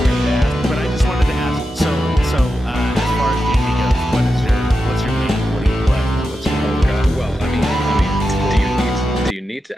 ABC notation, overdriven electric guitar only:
X:1
M:4/4
L:1/8
Q:"Swing" 1/4=103
K:Bdor
V:1 name="Overdriven electric guitar" clef=bass
B,, D, B,, B,, D, z E, D, | B,, B,, A,,2 B,, E, B,, B,, | A,, =C, A,, A,, C, z D, C, | E,, E,, D, =G,,2 B,,3 |]